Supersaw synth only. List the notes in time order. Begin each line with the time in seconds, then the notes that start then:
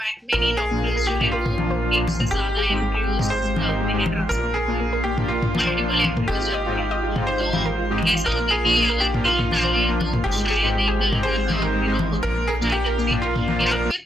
0.34 A#2 F3 A#3 D4 F4
0.71 A#2 F3 A#3 D4 F4
1.21 A#2 F3 A#3 D4 F4
1.58 A#2 F3 A#3 D4 F4
1.95 A#2 F3 A#3 D4 F4
2.32 G#2 G#3 C4 D#4 G4
2.70 G#2 G#3 C4 D#4 G4
3.19 G#2 G#3 C4 D#4 G4
3.56 G#2 G#3 C4 D#4 G4
3.94 G#2 G#3 C4 D#4 G4
4.31 A#2 F3 A#3 D4 F4
4.68 A#2 F3 A#3 D4 F4
5.17 A#2 F3 A#3 D4 F4
5.55 A#2 F3 A#3 D4 F4
5.92 A#2 F3 A#3 D4 F4
6.29 G#2 G#3 C4 D#4 F4
6.66 G#2 G#3 C4 D#4 F4
7.16 G#2 G#3 C4 D#4 F4
7.53 G#2 G#3 C4 D#4 G4
7.90 G#2 G#3 C4 D#4 G4
8.27 A#2 F3 A#3 D4 F4
8.65 A#2 F3 A#3 D4 F4
9.14 A#2 F3 A#3 D4 F4
9.51 A#2 F3 A#3 D4 F4
9.88 A#2 F3 A#3 D4 F4
10.26 G#2 G#3 C4 D#4 G4
10.63 G#2 G#3 C4 D#4 G4
11.12 G#2 G#3 C4 D#4 G4
11.50 G#2 G#3 C4 D#4 G4
11.87 G#2 G#3 C4 D#4 G4
12.24 A#2 F3 A#3 D4 F4
12.61 A#2 F3 A#3 D4 F4
13.11 A#2 F3 A#3 D4 F4
13.48 A#2 F3 A#3 D4 F4
13.85 A#2 F3 A#3 D4 F4